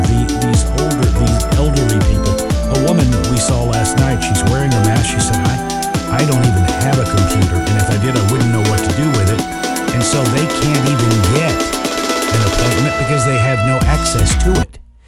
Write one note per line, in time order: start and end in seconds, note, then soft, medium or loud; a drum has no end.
0.00 1.97 A4 medium
0.00 0.44 F#5 loud
0.04 1.99 F#3 medium
0.04 1.99 A3 medium
0.04 0.23 D4 loud
0.04 1.99 D4 medium
0.04 0.23 F#4 medium
0.04 0.23 A4 medium
0.04 0.13 A4 loud
0.04 0.23 F#5 loud
0.04 kick loud
0.04 snare medium
0.04 closed hi-hat medium
0.04 shaker medium
0.17 0.25 D4 medium
0.17 shaker soft
0.29 0.38 D4 medium
0.29 open hi-hat loud
0.42 0.60 D4 medium
0.42 0.60 F#4 medium
0.42 0.60 A4 medium
0.42 0.60 A5 medium
0.42 closed hi-hat medium
0.42 shaker medium
0.53 0.62 D4 medium
0.53 1.92 E5 loud
0.53 kick loud
0.53 snare medium
0.53 closed hi-hat medium
0.53 shaker medium
0.66 0.74 D4 medium
0.66 shaker soft
0.78 0.90 D4 medium
0.78 0.90 F#4 medium
0.78 0.87 F#4 medium
0.78 0.90 A4 medium
0.78 0.90 F#5 medium
0.78 open hi-hat loud
0.91 0.99 D4 medium
0.91 closed hi-hat medium
0.91 shaker medium
1.03 1.11 D4 medium
1.03 kick loud
1.03 snare medium
1.03 closed hi-hat medium
1.03 shaker medium
1.15 1.27 D4 medium
1.15 1.27 F#4 medium
1.15 1.27 A4 medium
1.15 1.92 B4 medium
1.15 1.27 F#5 loud
1.15 shaker soft
1.27 kick medium
1.27 open hi-hat loud
1.40 closed hi-hat medium
1.40 shaker medium
1.52 1.64 D4 medium
1.52 1.64 F#4 medium
1.52 1.64 A4 medium
1.52 1.64 F#5 loud
1.52 kick loud
1.52 snare medium
1.52 closed hi-hat medium
1.52 shaker medium
1.65 shaker soft
1.76 1.98 D4 medium
1.76 1.98 F#4 medium
1.76 1.98 A4 medium
1.76 1.98 F#5 loud
1.76 open hi-hat loud
1.89 closed hi-hat medium
1.89 shaker medium
2.01 7.87 E3 medium
2.01 3.96 A3 medium
2.01 2.20 C4 medium
2.01 3.96 C4 medium
2.01 2.20 E4 medium
2.01 3.96 A4 medium
2.01 2.10 A4 loud
2.01 2.20 A4 medium
2.01 2.45 C5 loud
2.01 2.46 C5 loud
2.01 2.20 E5 loud
2.01 kick loud
2.01 snare medium
2.01 closed hi-hat soft
2.01 shaker medium
2.14 2.22 A3 medium
2.14 shaker soft
2.26 2.34 A3 medium
2.26 open hi-hat loud
2.38 2.57 C4 medium
2.38 2.57 E4 medium
2.38 2.57 A4 medium
2.38 2.57 F#5 medium
2.38 closed hi-hat medium
2.38 shaker medium
2.50 2.59 A3 medium
2.50 3.15 D5 loud
2.50 kick loud
2.50 snare medium
2.50 closed hi-hat medium
2.50 shaker medium
2.63 2.71 A3 medium
2.63 shaker soft
2.75 2.87 C4 medium
2.75 2.87 E4 medium
2.75 2.84 G4 medium
2.75 2.87 A4 medium
2.75 2.87 E5 medium
2.75 open hi-hat loud
2.88 2.96 A3 medium
2.88 closed hi-hat medium
2.88 shaker medium
2.99 3.08 A3 medium
2.99 kick loud
2.99 snare medium
2.99 closed hi-hat medium
2.99 shaker medium
3.12 3.24 C4 medium
3.12 3.24 E4 medium
3.12 3.24 A4 medium
3.12 3.88 B4 medium
3.12 3.24 E5 loud
3.12 open hi-hat medium
3.12 shaker soft
3.24 3.68 E5 medium
3.24 open hi-hat loud
3.37 closed hi-hat medium
3.37 shaker medium
3.48 3.61 C4 medium
3.48 3.61 E4 medium
3.48 3.61 A4 medium
3.48 3.61 E5 loud
3.48 kick loud
3.48 snare medium
3.48 closed hi-hat soft
3.48 shaker medium
3.62 shaker soft
3.73 3.95 C4 medium
3.73 3.95 E4 medium
3.73 3.95 A4 medium
3.73 3.95 E5 loud
3.73 4.48 F#5 loud
3.73 open hi-hat loud
3.86 closed hi-hat medium
3.86 shaker medium
3.98 5.93 G3 medium
3.98 4.17 B3 medium
3.98 5.93 B3 medium
3.98 4.17 E4 medium
3.98 4.17 G4 medium
3.98 5.93 G4 medium
3.98 4.06 B4 loud
3.98 4.17 E5 loud
3.98 kick loud
3.98 snare medium
3.98 closed hi-hat soft
3.98 shaker medium
4.11 4.19 E4 medium
4.11 shaker soft
4.22 4.31 E4 medium
4.22 open hi-hat loud
4.35 4.54 B3 medium
4.35 4.54 E4 medium
4.35 4.54 G4 medium
4.35 4.54 F#5 medium
4.35 closed hi-hat medium
4.35 shaker medium
4.47 4.56 E4 medium
4.47 5.94 G5 loud
4.47 kick loud
4.47 snare medium
4.47 closed hi-hat soft
4.47 shaker medium
4.60 4.68 E4 medium
4.60 shaker soft
4.71 4.84 B3 medium
4.71 4.84 E4 medium
4.71 4.84 G4 medium
4.71 4.80 B4 medium
4.71 4.84 E5 medium
4.71 open hi-hat loud
4.84 4.92 E4 medium
4.84 closed hi-hat medium
4.84 shaker medium
4.96 5.05 E4 medium
4.96 kick loud
4.96 snare medium
4.96 closed hi-hat soft
4.96 shaker medium
5.09 5.20 B3 loud
5.09 5.20 E4 medium
5.09 5.20 G4 medium
5.09 5.20 E5 loud
5.09 5.85 E5 medium
5.09 shaker soft
5.21 kick medium
5.21 open hi-hat loud
5.33 5.52 B3 medium
5.33 5.52 E4 medium
5.33 5.52 G4 medium
5.33 5.52 F#5 medium
5.33 closed hi-hat medium
5.33 shaker medium
5.45 kick loud
5.45 snare medium
5.45 closed hi-hat soft
5.45 shaker medium
5.58 5.69 B3 medium
5.58 5.69 E4 medium
5.58 5.69 G4 medium
5.58 5.69 D5 medium
5.58 shaker soft
5.70 open hi-hat loud
5.83 closed hi-hat medium
5.83 shaker medium
5.94 11.81 A3 medium
5.94 6.14 C4 medium
5.94 7.89 C4 medium
5.94 6.14 E4 medium
5.94 6.14 A4 medium
5.94 11.81 A4 medium
5.94 6.03 C5 loud
5.94 6.14 E5 loud
5.94 6.39 E5 loud
5.94 kick loud
5.94 snare medium
5.94 closed hi-hat medium
5.94 riser medium
5.94 shaker medium
6.07 6.15 E4 medium
6.07 shaker soft
6.19 6.28 E4 medium
6.19 snare medium
6.19 open hi-hat loud
6.32 6.51 C4 medium
6.32 6.51 E4 medium
6.32 6.51 A4 medium
6.32 6.51 F#5 medium
6.32 closed hi-hat medium
6.32 shaker medium
6.44 6.52 E4 medium
6.44 6.91 F#5 medium
6.44 kick loud
6.44 snare medium
6.44 closed hi-hat soft
6.44 shaker medium
6.56 6.65 E4 medium
6.56 shaker soft
6.68 6.81 C4 medium
6.68 6.81 E4 medium
6.68 6.81 A4 medium
6.68 6.77 B4 medium
6.68 6.81 E5 medium
6.68 snare medium
6.68 open hi-hat loud
6.81 6.89 E4 medium
6.81 closed hi-hat medium
6.81 shaker medium
6.93 7.12 C4 medium
6.93 7.12 E4 medium
6.93 7.12 A4 medium
6.93 7.02 C5 medium
6.93 7.12 E5 loud
6.93 7.37 E5 loud
6.93 7.37 E5 medium
6.93 kick loud
6.93 snare medium
6.93 closed hi-hat soft
6.93 shaker medium
7.06 7.14 E4 medium
7.06 open hi-hat medium
7.06 shaker soft
7.17 7.26 E4 medium
7.17 snare medium
7.17 open hi-hat loud
7.30 7.49 C4 medium
7.30 7.49 E4 medium
7.30 7.49 A4 medium
7.30 7.49 F#5 medium
7.30 closed hi-hat medium
7.30 shaker medium
7.42 7.51 E4 medium
7.42 7.89 F#5 medium
7.42 7.89 F#5 loud
7.42 kick loud
7.42 snare medium
7.42 closed hi-hat soft
7.42 shaker medium
7.55 7.63 E4 medium
7.55 shaker soft
7.67 7.79 C4 medium
7.67 7.79 E4 medium
7.67 7.79 A4 medium
7.67 7.75 B4 medium
7.67 7.79 E5 medium
7.67 snare medium
7.67 open hi-hat loud
7.79 7.88 E4 medium
7.79 closed hi-hat medium
7.79 shaker medium
7.91 9.86 F#3 medium
7.91 8.10 C4 medium
7.91 9.86 D4 medium
7.91 8.10 E4 medium
7.91 8.10 A4 medium
7.91 8.00 C5 loud
7.91 8.10 E5 loud
7.91 8.36 E5 loud
7.91 kick loud
7.91 snare medium
7.91 closed hi-hat medium
7.91 shaker medium
8.04 8.12 E4 medium
8.04 shaker soft
8.16 8.25 E4 medium
8.16 snare medium
8.16 open hi-hat loud
8.29 8.47 C4 medium
8.29 8.47 E4 medium
8.29 8.47 A4 medium
8.29 8.47 F#5 medium
8.29 closed hi-hat medium
8.29 shaker medium
8.40 8.49 E4 medium
8.40 8.88 F#5 medium
8.40 kick loud
8.40 snare medium
8.40 closed hi-hat soft
8.40 shaker medium
8.53 8.61 E4 medium
8.53 shaker soft
8.65 8.77 C4 medium
8.65 8.77 E4 medium
8.65 8.77 A4 medium
8.65 8.74 B4 medium
8.65 8.77 E5 medium
8.65 snare medium
8.65 open hi-hat loud
8.78 8.86 E4 medium
8.78 closed hi-hat medium
8.78 shaker medium
8.90 9.09 C4 medium
8.90 9.09 E4 medium
8.90 9.09 A4 medium
8.90 8.98 C5 loud
8.90 9.09 E5 loud
8.90 9.34 E5 loud
8.90 kick loud
8.90 snare medium
8.90 closed hi-hat medium
8.90 shaker medium
9.02 9.10 E4 medium
9.02 shaker soft
9.14 9.23 E4 medium
9.14 kick medium
9.14 snare medium
9.14 open hi-hat loud
9.27 9.46 C4 medium
9.27 9.46 E4 medium
9.27 9.46 A4 medium
9.27 9.46 F#5 medium
9.27 closed hi-hat medium
9.27 shaker medium
9.39 9.48 E4 medium
9.39 9.86 F#5 loud
9.39 kick loud
9.39 snare medium
9.39 closed hi-hat medium
9.39 shaker medium
9.52 9.60 E4 medium
9.52 shaker soft
9.63 9.76 C4 medium
9.63 9.76 E4 medium
9.63 9.76 A4 medium
9.63 9.72 B4 medium
9.63 9.76 E5 medium
9.63 snare medium
9.63 open hi-hat loud
9.76 9.84 E4 medium
9.76 closed hi-hat medium
9.76 shaker medium
9.88 12.80 E3 medium
9.88 11.83 C4 medium
9.88 10.07 C4 loud
9.88 10.07 E4 medium
9.88 10.07 A4 medium
9.88 9.97 C5 loud
9.88 10.07 E5 loud
9.88 10.32 E5 loud
9.88 kick loud
9.88 snare medium
9.88 closed hi-hat medium
9.88 shaker medium
10.01 10.09 E4 medium
10.01 snare medium
10.01 shaker soft
10.13 10.21 E4 medium
10.13 snare medium
10.13 open hi-hat loud
10.25 10.35 C4 medium
10.25 10.35 E4 medium
10.25 10.35 A4 medium
10.25 10.35 F#5 medium
10.25 snare medium
10.25 closed hi-hat medium
10.25 shaker medium
10.37 10.56 C4 medium
10.37 10.56 E4 medium
10.37 10.56 A4 medium
10.37 10.46 C5 loud
10.37 10.56 E5 loud
10.37 10.82 E5 loud
10.37 kick loud
10.37 snare medium
10.37 closed hi-hat medium
10.37 shaker medium
10.50 10.58 E4 medium
10.50 snare medium
10.50 shaker soft
10.62 10.70 E4 medium
10.62 snare medium
10.62 open hi-hat loud
10.74 10.84 C4 medium
10.74 10.84 E4 medium
10.74 10.84 A4 medium
10.74 10.84 F#5 medium
10.74 snare medium
10.74 closed hi-hat medium
10.74 shaker medium
10.86 11.05 C4 loud
10.86 11.05 E4 medium
10.86 11.05 A4 medium
10.86 10.95 C5 loud
10.86 11.31 E5 loud
10.86 11.05 E5 loud
10.86 11.31 E5 loud
10.86 kick loud
10.86 snare loud
10.86 closed hi-hat medium
10.86 shaker medium
10.99 11.07 E4 medium
10.99 snare medium
10.99 open hi-hat medium
10.99 shaker soft
11.11 11.20 E4 medium
11.11 snare loud
11.11 open hi-hat loud
11.24 11.34 C4 medium
11.24 11.34 E4 medium
11.24 11.34 A4 medium
11.24 11.34 F#5 medium
11.24 snare medium
11.24 closed hi-hat medium
11.24 shaker medium
11.35 11.55 C4 loud
11.35 11.55 E4 medium
11.35 11.55 A4 medium
11.35 11.44 C5 loud
11.35 11.55 E5 loud
11.35 11.80 E5 loud
11.35 kick loud
11.35 snare loud
11.35 closed hi-hat medium
11.35 shaker medium
11.48 11.56 E4 medium
11.48 snare medium
11.48 shaker soft
11.60 11.69 E4 medium
11.60 snare loud
11.60 open hi-hat loud
11.73 11.83 C4 medium
11.73 11.83 E4 medium
11.73 11.83 A4 medium
11.73 11.83 F#5 medium
11.73 snare medium
11.73 closed hi-hat medium
11.73 shaker medium
11.85 12.82 G3 medium
11.85 12.82 B3 medium
11.85 12.04 B3 medium
11.85 12.04 E4 medium
11.85 12.82 G4 medium
11.85 12.04 A4 medium
11.85 11.93 B4 loud
11.85 12.07 E5 loud
11.85 12.04 E5 loud
11.85 12.07 E5 loud
11.85 kick loud
11.85 snare loud
11.85 closed hi-hat medium
11.85 shaker medium
11.91 snare medium
11.97 12.05 E4 medium
11.97 snare medium
11.97 shaker soft
12.03 snare medium
12.09 12.28 B3 loud
12.09 12.28 E4 medium
12.09 12.28 A4 medium
12.09 12.18 B4 loud
12.09 12.32 E5 loud
12.09 12.28 E5 loud
12.09 12.32 E5 loud
12.09 snare loud
12.09 open hi-hat loud
12.16 snare medium
12.22 12.30 E4 medium
12.22 snare medium
12.22 closed hi-hat medium
12.22 shaker medium
12.28 snare medium
12.34 12.53 B3 loud
12.34 12.53 E4 medium
12.34 12.53 A4 medium
12.34 12.43 B4 loud
12.34 12.53 E5 loud
12.34 12.57 E5 loud
12.34 kick loud
12.34 snare loud
12.34 closed hi-hat medium
12.34 shaker medium
12.40 snare medium
12.47 12.55 E4 medium
12.47 snare medium
12.47 shaker soft
12.53 snare medium
12.58 12.78 B3 loud
12.58 12.78 E4 medium
12.58 12.78 A4 medium
12.58 12.67 B4 loud
12.58 12.78 E5 loud
12.58 12.81 E5 loud
12.58 snare loud
12.58 open hi-hat loud
12.65 snare medium
12.71 12.79 E4 medium
12.71 snare medium
12.71 closed hi-hat medium
12.71 shaker medium
12.77 snare medium
12.83 13.06 E5 loud
13.08 13.30 E5 loud
13.32 13.55 E5 loud
13.57 13.79 E5 loud
13.81 14.14 A1 loud
13.81 14.63 C3 medium
13.81 14.63 E3 medium
13.81 14.63 A3 medium
13.81 14.01 C4 medium
13.81 14.63 E4 loud
13.81 14.01 E4 medium
13.81 14.01 A4 medium
13.81 14.01 E5 loud
13.81 14.26 E5 loud
13.81 13.90 C6 loud
13.81 kick loud
13.81 closed hi-hat loud
13.81 crash loud
13.81 shaker medium
13.94 14.02 E5 medium
13.94 closed hi-hat soft
13.94 shaker soft
14.06 14.15 E5 medium
14.06 open hi-hat loud
14.19 14.51 A1 medium
14.19 14.37 C4 medium
14.19 14.37 E4 medium
14.19 14.37 A4 medium
14.19 14.37 F#5 medium
14.19 closed hi-hat soft
14.19 shaker medium
14.31 14.39 E5 medium
14.31 14.63 F#5 loud
14.31 kick loud
14.31 clap loud
14.31 closed hi-hat loud
14.31 shaker medium
14.43 14.51 E5 medium
14.43 closed hi-hat soft
14.43 shaker soft
14.55 14.63 E2 loud
14.55 14.63 C4 medium
14.55 14.63 E4 medium
14.55 14.63 A4 medium
14.55 14.63 E5 medium
14.55 14.63 B5 loud
14.55 open hi-hat loud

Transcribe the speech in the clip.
The these older, these elderly people. A woman we saw last night. She's wearing her mask. She said, "I, I don't even have a computer, and if I did, I wouldn't know what to do with it." And so they can't even get an appointment because they have no access to it.